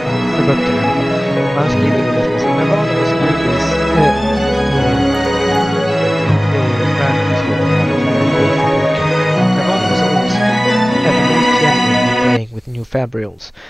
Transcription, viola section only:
\new Staff \with { instrumentName = "Viola section" } { \time 4/4 \key cis \minor \tempo 4 = 78 << { gis'1~ | gis'2 gis'2 | b'8 b'4. gis'4 gis'4 | fis'16 b'16 fis'16 b'16 fis'16 b'16 fis'16 b'16 fis'16 b'16 fis'16 b'16 fis'16 b'16 fis'16 b'16 | } \\ { b4 cis'8 dis'4. e'4~ | e'4 b4 cis'8 dis'8 cis'8 cis'8~ | cis'2 b8 e'8 dis'4 | b16 dis'16 b16 dis'16 b16 dis'16 b16 dis'16 b16 dis'16 b16 dis'16 b16 dis'16 b16 dis'16 | } >> }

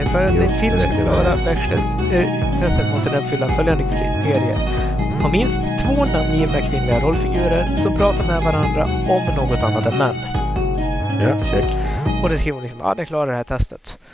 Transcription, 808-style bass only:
\new Staff \with { instrumentName = "808-style bass" } { \clef bass \time 4/4 \key gis \minor \tempo 4 = 140 gis,,8 gis,,4. gis,16 gis,,16 gis,,8 gis,,8. gis,16 | gis,,8 dis,16 gis,,16 r8 gis,,8. gis,8. r4 | gis,,8 fis,,4 gis,4 gis,,8 gis,,8. dis16 | gis,,4 r8 gis,,4~ gis,,16 fis,,8~ fis,,32 gis,,8~ gis,,32 |
gis,,8 gis,,4. gis,16 gis,,16 gis,,8 gis,,8. gis,16 | gis,,8 dis,16 gis,,16 r8 gis,,8. gis,8. r4 | gis,,8 fis,,4 gis,4 gis,,8 gis,,8. dis16 | gis,,4 r2. | }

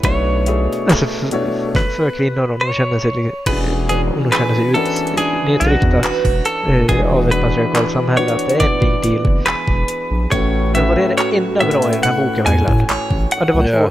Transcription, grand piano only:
\new Staff \with { instrumentName = "Grand piano" } { \time 4/4 \key e \mixolydian \tempo 4 = 70 <b, a d' e' cis''>8 <b, a d' e' gis'>4 <b, a d' e' cis''>8 r2 | <e b cis' d' fis' gis'>8 <e b cis' d' fis' b'>4 <e b cis' d' fis' ais' b'>4. r4 | <e b d' fis' gis'>8 <e b d' fis' b'>4 <e b d' fis' b'>4. r4 | <a, a cis' fis' b'>8 <a, a cis' fis' b'>4 <a, a cis' fis' b'>4. r4 | }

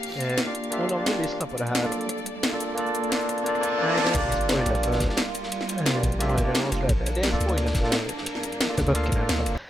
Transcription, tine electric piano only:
\new Staff \with { instrumentName = "Tine electric piano" } { \time 4/4 \key g \minor \tempo 4 = 175 r4 r16 <bes d' f' g' d''>8. <bes d' f' g' e''>8. <bes d' f' g' d''>4~ <bes d' f' g' d''>16 | r4 r16 <bes d' f' a' d''>8. r4 r16 <bes d' f' a' d''>8. | <bes d' f' a' d''>4 <bes d' f' a' d''>4 <bes d' f' a' d''>8 <bes d' f' a' d''>8 <bes d' f' a' d''>8 <bes d' f' a' d''>8 | <bes d' f' g' d''>4~ <bes d' f' g' d''>16 <bes d' f' g' d''>4. <bes d' f' g' d''>16 r4 |
r4 r16 <bes d' f' g' d''>8. <bes d' f' g' e''>8. <bes d' f' g' d''>4~ <bes d' f' g' d''>16 | r4 r16 <bes d' f' a' d''>4. <bes d' f' a' d''>16 r4 | r4 r16 <bes d' f' a' d''>8. <bes d' f' a' f''>8. <bes d' f' a' d''>4~ <bes d' f' a' d''>16 | }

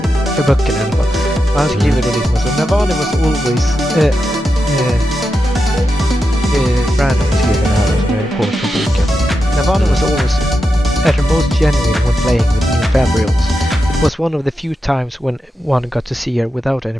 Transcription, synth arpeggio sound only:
\new Staff \with { instrumentName = "Synth arpeggio sound" } { \time 4/4 \key b \minor \tempo 4 = 136 e'16 g'16 e'16 fis'16 e'16 g'16 e'16 g'16 e'16 fis'16 e'16 g'16 e'16 g'16 e'16 fis'16 | d'16 a16 d'16 fis'16 d'16 e'16 d'16 a16 d'16 fis'16 d'16 e'16 d'16 a16 d'16 fis'16 | d'16 e'16 d'16 a16 d'16 fis'16 d'16 e'16 d'16 a16 d'16 fis'16 d'16 e'16 d'16 a16 | g16 b16 g16 a16 g16 d16 g16 b16 g16 a16 g16 d16 g16 b16 g16 a16 |
g16 d16 g16 b16 g16 a16 g16 d16 g16 b16 g'16 g16 b16 g16 d'16 g16 | r1 | r1 | r1 | }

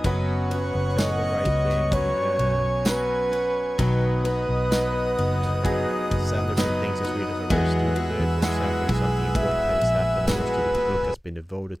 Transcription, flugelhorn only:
\new Staff \with { instrumentName = "Flugelhorn" } { \time 4/4 \key b \major \tempo 4 = 65 r8 b'8 dis''4 cis''4 b'4 | b'2. r4 | r4. gis'8 e''4 b'4 | }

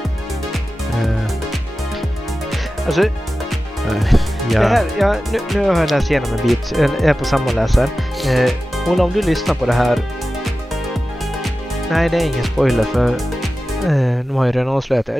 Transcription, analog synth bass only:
\new Staff \with { instrumentName = "Analog synth bass" } { \clef bass \time 4/4 \key aes \major \tempo 4 = 121 des,8 des,8 des,8 des,8 des,8 des,8 des,8 des,8 | des,8 des,8 des,8 des,8 des,8 des,8 des,8 des,8 | des,8 des,8 des,8 des,8 aes,,8 des,8 aes,,8 des,8 | aes,,8 aes,,8 aes,,8 aes,,8 aes,,8 aes,,8 aes,,8 aes,,8 |
aes,,8 aes,,8 aes,,8 aes,,8 aes,,8 aes,,8 aes,,8 aes,,8 | aes,,8 aes,,8 aes,,8 aes,,8 aes,,8 aes,,8 aes,,8 aes,,8 | aes,,8 aes,,8 aes,,8 aes,,8 aes,,8 aes,,8 aes,,8 aes,,8 | }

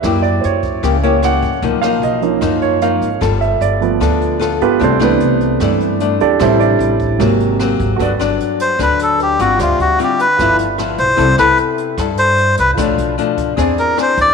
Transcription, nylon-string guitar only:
\new Staff \with { instrumentName = "Nylon-string guitar" } { \time 4/4 \key g \major \tempo 4 = 151 << { <ais e' g'>4. r8 <ais e' g'>8 <ais e' g'>8 <ais e' g'>8 r8 | <eis ais dis'>8 <eis ais dis'>4. <eis ais dis'>4 <eis ais dis'>8 r8 | <b f' a'>4. r8 <b f' a'>4 <b f' a'>4 | <a d' e'>8 <a d' e'>4. <a d' e'>4 <a d' e'>8 r8 |
<g c' e'>4. r8 <ges bes c'>4 <ges bes c'>4 | <fis b d'>8 <fis b d'>4. <fis b d'>4. <g c' f'>8~ | <g c' f'>4 <g c' f'>8 r8 <f b e'>8 r8 <f b e'>8 r8 | <b e' a'>8 <b e' a'>4. <e' a'>2 |
<f a d'>4 <f a d'>4 <bis d' gis'>4 <bis d' gis'>4 | } \\ { fis2 cis2 | b,2 fis,2 | g2 d2 | c2 g2 |
a,2 aes,2 | g,2 d2 | d2 g,2 | c2 g,2 |
b,2 e2 | } >> }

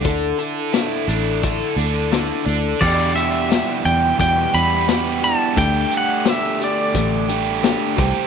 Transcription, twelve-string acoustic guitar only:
\new Staff \with { instrumentName = "Twelve-string acoustic guitar" } { \time 4/4 \key d \mixolydian \tempo 4 = 87 <d d' e' a'>8 <d' e' a'>8 <d d' e' a'>8 <d' e' a'>8 <d d' e' a'>8 <d' e' a'>8 <d d' e' a'>8 <d' e' a'>8 | <e, b, e g d' g'>8 <e g d' g'>8 <e g d' g'>8 <e g d' g'>8 <e, b, e g d' g'>8 <e g d' g'>8 <e g d' g'>8 <e g d' g'>8 | <d a d' g'>8 <a d' g'>8 <d a d' g'>8 <a d' g'>8 <d a d' g'>8 <a d' g'>8 <d a d' g'>8 <g c' g'>8 | }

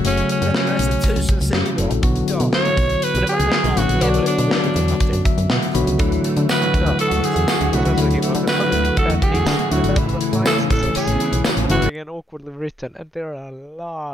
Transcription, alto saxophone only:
\new Staff \with { instrumentName = "Alto saxophone" } { \time 4/4 \key d \lydian \tempo 4 = 121 cis'8 cis'2 r4. | r4 cis''4 b'8 gis'4 fis'8 | d'8 d'2 r4. | r4 b'4 a'8 gis'4 fis'8 |
r4 b'4 a'8 gis'4 fis'8 | r4 a'8 a'8 gis'4 r8 fis'8 | }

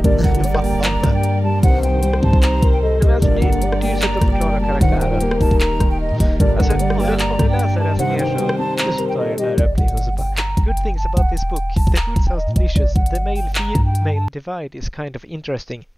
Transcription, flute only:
\new Staff \with { instrumentName = "Flute" } { \time 4/4 \key g \minor \tempo 4 = 151 d''8 fis''4 g''8 bes''8. g''8. a''8 | fis''8 g''4 a''8 bes''8. g''16 ees''8 ees''8 | d''8 fis''4 g''8 bes''8. g''8. a''8 | fis''8 g''4 a''8 bes''8. g''16 ees''8 ees''8 |
d''8 fis''4 g''8 bes''8. g''8. a''8 | fis''8 g''4 a''8 bes''8. g''16 ees''8 ees''8 | d''8 fis''4 g''8 bes''8. g''8. a''8 | fis''8 g''4 a''8 bes''8. g''16 ees''8 ees''8 |
d''8 fis''4 g''8 bes''8. g''8. a''8 | }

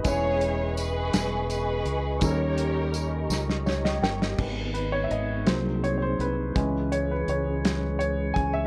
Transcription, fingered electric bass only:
\new Staff \with { instrumentName = "Fingered electric bass" } { \clef bass \time 6/8 \key dis \phrygian \tempo 4. = 55 e,,4. e,,4 cis,8 | dis,4. cis,4 g,,8 | \key cis \dorian gis,,4 gis,,8 bis,,4 bis,,8 | cis,4 cis,4. cis,8 | }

